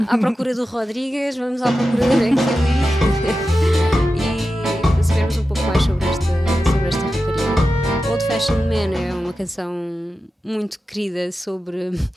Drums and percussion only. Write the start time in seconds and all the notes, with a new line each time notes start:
1.65 snare
1.78 snare
2.00 snare
2.10 snare
2.36 snare
2.46 snare
2.56 crash
2.83 closed hi-hat
3.01 kick, cross-stick, closed hi-hat
3.28 closed hi-hat
3.47 closed hi-hat
3.73 closed hi-hat
3.92 kick, cross-stick, closed hi-hat
4.19 closed hi-hat
4.38 closed hi-hat
4.65 closed hi-hat
4.83 kick, cross-stick, closed hi-hat
5.10 closed hi-hat
5.30 closed hi-hat
5.55 closed hi-hat
5.75 kick, cross-stick, closed hi-hat
6.01 closed hi-hat
6.20 closed hi-hat
6.47 closed hi-hat
6.66 kick, cross-stick, closed hi-hat
6.92 closed hi-hat
7.12 closed hi-hat
7.37 closed hi-hat
7.56 kick, cross-stick, closed hi-hat
7.83 closed hi-hat
8.02 closed hi-hat
8.30 closed hi-hat
8.48 kick, cross-stick, closed hi-hat
8.75 closed hi-hat
8.94 snare
9.09 snare
9.24 snare
9.39 kick, snare
9.55 snare
9.70 snare